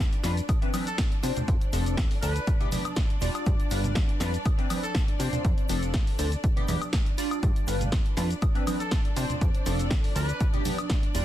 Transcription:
Already playing: analog polysynth G3 D4 F4 B4, string section D4 D5
0.00 shaker
0.13 closed hi-hat
0.24 analog synth bass F2, analog polysynth G3 D4 F4 B4, snare, open hi-hat, shaker
0.37 closed hi-hat, shaker
0.49 kick, closed hi-hat, high woodblock, shaker
0.62 analog polysynth E3 C4 D4 B4, closed hi-hat
0.73 analog polysynth E3 C4 D4 B4, open hi-hat, high conga, high woodblock, shaker
0.87 trumpet section A4, closed hi-hat, shaker
0.98 kick, snare, closed hi-hat, shaker
1.12 closed hi-hat
1.23 analog synth bass C3, analog polysynth F3 C4 D4 C5, open hi-hat, shaker
1.36 closed hi-hat, low conga, shaker
1.48 analog synth bass F2, kick, closed hi-hat, shaker
1.61 closed hi-hat, shaker
1.73 analog synth bass F1, analog polysynth F3 C4 D4 A4, open hi-hat, shaker
1.86 closed hi-hat, shaker
1.97 analog synth bass D2, kick, snare, closed hi-hat, shaker
2.11 open hi-hat
2.22 analog synth bass D2, analog polysynth F3 C4 D4 A4, trumpet section B4, open hi-hat, shaker
2.36 closed hi-hat, shaker
2.47 kick, closed hi-hat, shaker
2.60 analog polysynth E3 B3 D4 G4, closed hi-hat, low conga
2.72 analog polysynth E3 B3 D4 G4, open hi-hat, high conga, low conga, shaker
2.85 closed hi-hat, high woodblock, shaker
2.96 kick, snare, closed hi-hat, shaker
3.10 closed hi-hat
3.20 analog synth bass E1, analog polysynth G3 D4 F4 D5, open hi-hat, shaker
3.22 shaker
3.35 closed hi-hat, high woodblock, shaker
3.46 analog synth bass G2, kick, closed hi-hat, shaker
3.60 closed hi-hat, shaker
3.71 analog synth bass G1, analog polysynth G3 D4 F4 B4, open hi-hat, shaker
3.84 closed hi-hat, low conga, shaker
3.95 analog synth bass F2, kick, snare, closed hi-hat, shaker
4.09 closed hi-hat
4.20 analog synth bass F2, analog polysynth G3 D4 F4 B4, snare, open hi-hat, shaker
4.33 closed hi-hat, shaker
4.45 kick, closed hi-hat, high woodblock, shaker
4.46 shaker
4.58 analog polysynth E3 C4 D4 B4, closed hi-hat
4.69 analog polysynth E3 C4 D4 B4, open hi-hat, high conga, high woodblock, shaker
4.83 trumpet section A4, closed hi-hat, shaker
4.95 kick, snare, closed hi-hat, shaker
5.08 closed hi-hat
5.19 analog synth bass C3, analog polysynth F3 C4 D4 C5, open hi-hat, shaker
5.32 closed hi-hat, low conga, shaker
5.45 analog synth bass F2, kick, closed hi-hat, shaker
5.58 closed hi-hat, shaker
5.69 analog synth bass F1, analog polysynth F3 C4 D4 A4, open hi-hat, shaker
5.83 closed hi-hat, shaker
5.93 analog synth bass D2, kick, snare, closed hi-hat, shaker
6.07 open hi-hat
6.18 analog synth bass D2, analog polysynth F3 C4 D4 A4, open hi-hat, shaker
6.31 closed hi-hat, shaker
6.44 kick, closed hi-hat, shaker
6.56 analog polysynth E3 B3 D4 G4, closed hi-hat, low conga
6.68 analog synth bass E2, analog polysynth E3 B3 D4 G4, open hi-hat, high conga, low conga, shaker
6.82 closed hi-hat, high woodblock, shaker
6.93 kick, snare, closed hi-hat, shaker
7.06 closed hi-hat
7.18 analog polysynth G3 D4 F4 D5, open hi-hat, shaker
7.31 closed hi-hat, high woodblock, shaker
7.43 analog synth bass G2, string section D4 D5, kick, closed hi-hat, shaker
7.56 closed hi-hat, shaker
7.67 analog synth bass G1, analog polysynth G3 D4 F4 B4, open hi-hat, shaker
7.81 closed hi-hat, low conga, shaker
7.92 analog synth bass F2, kick, snare, closed hi-hat, shaker
8.06 closed hi-hat
8.17 analog synth bass F2, analog polysynth G3 D4 F4 B4, snare, open hi-hat, shaker
8.30 closed hi-hat, shaker
8.42 kick, closed hi-hat, high woodblock, shaker
8.55 analog polysynth E3 C4 D4 B4, closed hi-hat
8.66 analog polysynth E3 C4 D4 B4, open hi-hat, high conga, high woodblock, shaker
8.80 trumpet section A4, closed hi-hat, shaker
8.91 kick, snare, closed hi-hat, shaker
9.05 closed hi-hat
9.16 analog synth bass C3, analog polysynth F3 C4 D4 C5, open hi-hat, shaker
9.30 closed hi-hat, low conga, shaker
9.41 analog synth bass F2, kick, closed hi-hat, shaker
9.54 closed hi-hat, shaker
9.65 analog synth bass F1, analog polysynth F3 C4 D4 A4, open hi-hat, shaker
9.79 closed hi-hat, shaker
9.91 analog synth bass D2, kick, snare, closed hi-hat, shaker
10.04 open hi-hat
10.15 analog synth bass D2, analog polysynth F3 C4 D4 A4, trumpet section B4, open hi-hat, shaker
10.29 closed hi-hat, shaker
10.40 kick, closed hi-hat, shaker
10.53 analog polysynth E3 B3 D4 G4, closed hi-hat, low conga
10.65 analog polysynth E3 B3 D4 G4, open hi-hat, high conga, low conga, shaker
10.78 closed hi-hat, high woodblock, shaker
10.90 kick, snare, closed hi-hat, shaker
11.03 closed hi-hat
11.14 analog synth bass E1, analog polysynth G3 D4 F4 D5, open hi-hat, shaker

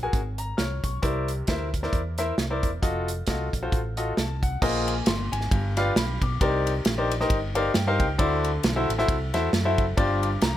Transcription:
0.03 grand piano F#4 G#4 A#4 G#5
0.13 fingered electric bass G#1, kick, closed hi-hat
0.38 grand piano A#5, closed hi-hat
0.57 fingered electric bass C2, grand piano C#5 F6, snare, closed hi-hat
0.84 fingered electric bass B1, grand piano C#6, kick, closed hi-hat
1.02 fingered electric bass C2, grand piano C3 E4 A#4 C5 D5, kick, closed hi-hat
1.28 closed hi-hat
1.47 fingered electric bass D2, grand piano E4 A#4 C5 E5, kick, snare, closed hi-hat
1.74 kick, closed hi-hat
1.83 grand piano E4 A#4 C5 D5, snare
1.93 fingered electric bass E2, kick, closed hi-hat
2.18 grand piano E4 A#4 C5 E5, snare, closed hi-hat
2.38 fingered electric bass C2, snare, closed hi-hat
2.50 grand piano E4 A#4 C5 D5
2.63 fingered electric bass E1, kick, closed hi-hat
2.82 fingered electric bass F1, grand piano F4 F#4 A4 D#5, kick, closed hi-hat
3.08 closed hi-hat
3.27 fingered electric bass C2, grand piano F4 F#4 A4 D#5, kick, snare, closed hi-hat
3.53 fingered electric bass A#1, kick, closed hi-hat
3.63 grand piano F4 F#4 A4 C5
3.72 fingered electric bass A1, kick, closed hi-hat
3.97 grand piano F4 F#4 A4 D#5, closed hi-hat
4.17 fingered electric bass C2, grand piano A5, snare, closed hi-hat
4.43 grand piano F#5, kick, closed hi-hat
4.62 fingered electric bass A#1, grand piano A#2 F4 G#4 A#4 C5 D#5, kick, crash
4.87 grand piano G#5, ride bell
5.06 fingered electric bass G1, grand piano C6, snare, ride bell
5.32 fingered electric bass G#1, grand piano G#5, ride bell
5.41 snare
5.51 fingered electric bass G1, grand piano G2, kick, ride bell
5.77 grand piano F4 G4 B4 D5 F5, snare, ride bell
5.96 fingered electric bass B1, grand piano B5, snare, ride bell
6.21 fingered electric bass B1, grand piano D6, kick, ride bell
6.41 fingered electric bass C2, grand piano C3 D#4 G4 A#4 C5 D5, kick, ride bell
6.67 ride bell
6.85 fingered electric bass A#1, snare, ride bell
6.98 grand piano D#4 G4 A#4 C5 D5
7.11 ride bell
7.20 grand piano D#4 G4 A#4 C5 D#5, snare
7.30 fingered electric bass G1, kick, ride bell
7.55 grand piano D#4 G4 A#4 C5 D5 F5, ride bell
7.74 fingered electric bass G2, grand piano G5, snare, ride bell
7.87 grand piano D#4 G4 A#4 C5 F5
8.00 fingered electric bass C#2, grand piano G5, kick, ride bell
8.18 fingered electric bass D2, grand piano D3 E4 F#4 A4 C5 D5, kick, ride bell
8.44 ride bell
8.63 fingered electric bass B1, snare, ride bell
8.76 grand piano E4 F#4 A4 C5 E5
8.89 fingered electric bass A1, ride bell
8.98 grand piano E4 F#4 A4 C5 E5, snare
9.08 fingered electric bass C2, kick, ride bell
9.34 fingered electric bass E2, grand piano E4 F#4 A4 C5 E5, snare, ride bell
9.53 fingered electric bass F#2, snare, ride bell
9.65 grand piano E4 F#4 A4 C5 E5
9.78 fingered electric bass F#1, kick, ride bell
9.97 fingered electric bass G1, grand piano G2 D4 F4 G4 C5 D5, kick, ride bell
10.22 grand piano D6, ride bell
10.41 fingered electric bass C2, grand piano A#5, snare, ride bell

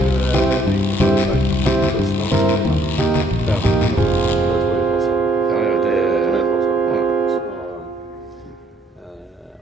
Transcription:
0.01 fingered electric bass C2, high conga, long guiro
0.33 transistor combo organ C4 E4 G4, high conga, short guiro
0.51 short guiro
0.67 fingered electric bass G2, high conga, long guiro
1.00 fingered electric bass G2, transistor combo organ C4 E4 G4, high conga, short guiro
1.17 short guiro
1.33 fingered electric bass C2, high conga, long guiro
1.50 high conga
1.65 transistor combo organ C4 E4 G4, high conga, short guiro
1.82 high conga, short guiro
1.99 fingered electric bass G2, high conga, long guiro
2.31 fingered electric bass G2, transistor combo organ C4 E4 A#4, high conga, short guiro
2.49 short guiro
2.65 fingered electric bass D#2, high conga, long guiro
2.98 transistor combo organ A#3 D#4 G4, high conga, short guiro
3.14 high conga, short guiro
3.31 fingered electric bass A#1, long guiro
3.48 low conga
3.64 fingered electric bass A#1, transistor combo organ A#3 D#4 G4, low conga, short guiro
3.81 low conga, short guiro
3.97 fingered electric bass F1, transistor combo organ C4 F4 G#4, low conga, long guiro

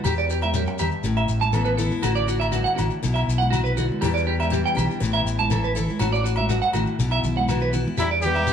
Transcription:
0.04 steel-string acoustic guitar E2 G4, fingered electric bass E2, clean electric guitar G4, low agogo, shekere
0.18 clean electric guitar D5, shekere
0.30 clean electric guitar G4, shekere
0.42 clean electric guitar E5, high conga, low agogo, shekere
0.54 steel-string acoustic guitar F#2, clean electric guitar G4, shekere
0.67 muted clean electric guitar stroke, shekere
0.78 fingered electric bass E2, steel-string acoustic guitar G2, clean electric guitar G4, low conga, low agogo, shekere
0.91 shekere
1.04 fingered electric bass A1, steel-string acoustic guitar A2, muted steel-string acoustic guitar stroke, shekere
1.17 clean electric guitar E5, low agogo
1.29 fingered electric bass A1, shekere
1.41 clean electric guitar A5, high conga, shekere
1.53 steel-string acoustic guitar E3 B3, clean electric guitar A4, low conga, low agogo, shekere
1.65 clean electric guitar B4, shekere
1.77 steel-string acoustic guitar E4, clean electric guitar A4, low conga, shekere
1.91 high conga, shekere
2.03 fingered electric bass A1, steel-string acoustic guitar D3 A3 E4, clean electric guitar F#4, muted steel-string acoustic guitar stroke, low agogo, shekere
2.15 clean electric guitar D5, shekere
2.28 clean electric guitar F#4, shekere
2.40 clean electric guitar E5, low agogo, shekere
2.52 steel-string acoustic guitar G2, clean electric guitar F#4, shekere
2.64 clean electric guitar F#5, shekere
2.76 fingered electric bass A1, steel-string acoustic guitar A2, clean electric guitar F#4, low conga, low agogo, shekere
2.90 shekere
3.03 fingered electric bass B1, steel-string acoustic guitar B2 E4, shekere
3.14 clean electric guitar E5, low agogo
3.28 fingered electric bass B1, shekere
3.38 clean electric guitar F#5, high conga, shekere
3.50 steel-string acoustic guitar C3, clean electric guitar F#4, low conga, low agogo, shekere
3.64 clean electric guitar B4, shekere
3.77 steel-string acoustic guitar D3, clean electric guitar F#4, low conga, shekere
3.92 high conga
4.01 steel-string acoustic guitar E2 E3 G3 D4 G4, fingered electric bass E2, clean electric guitar G4, low agogo, shekere
4.14 clean electric guitar D5, shekere
4.27 clean electric guitar G4
4.40 clean electric guitar E5, high conga, low agogo, shekere
4.50 steel-string acoustic guitar E3 G3, clean electric guitar G4, shekere
4.66 clean electric guitar G5, shekere
4.75 fingered electric bass B1, steel-string acoustic guitar D4, clean electric guitar G4, low conga, low agogo, shekere
4.91 shekere
5.00 fingered electric bass A1, steel-string acoustic guitar A2 E3 B3 E4, shekere
5.13 clean electric guitar E5, low agogo
5.25 fingered electric bass A1, shekere
5.39 clean electric guitar A5, high conga, shekere
5.50 steel-string acoustic guitar E3, clean electric guitar A4, low conga, low agogo, shekere
5.64 clean electric guitar B4, shekere
5.75 steel-string acoustic guitar E4, clean electric guitar A4, shekere
5.79 low conga
5.89 high conga, shekere
5.99 fingered electric bass A1, steel-string acoustic guitar A2 F#4, clean electric guitar F#4, low agogo, shekere
6.13 clean electric guitar D5, shekere
6.24 clean electric guitar F#4, shekere
6.36 clean electric guitar E5, low agogo
6.40 high conga
6.49 steel-string acoustic guitar G2, clean electric guitar F#4, shekere
6.62 clean electric guitar F#5, shekere
6.73 fingered electric bass A1, steel-string acoustic guitar A2, clean electric guitar F#4, low conga, low agogo, shekere
6.87 shekere
6.99 fingered electric bass B1, steel-string acoustic guitar B2 E4, shekere
7.11 clean electric guitar E5, low agogo, shekere
7.23 fingered electric bass B1, low conga, shekere
7.37 clean electric guitar F#5, high conga
7.49 steel-string acoustic guitar E3 B3, clean electric guitar F#4, low conga, low agogo, shekere
7.61 clean electric guitar B4, shekere
7.73 steel-string acoustic guitar E4, clean electric guitar F#4, low conga, shekere
7.88 high conga
7.97 fingered electric bass E2, steel-string acoustic guitar E2 G3 D4, tenor saxophone G3, trumpet E4, clean electric guitar G4, muted steel-string acoustic guitar stroke, low agogo, shekere
8.11 clean electric guitar D5
8.22 trumpet G4, clean electric guitar G4, low conga, shekere
8.26 steel-string acoustic guitar G3, tenor saxophone B3
8.35 clean electric guitar E5, high conga, low agogo
8.47 clean electric guitar G4, shekere

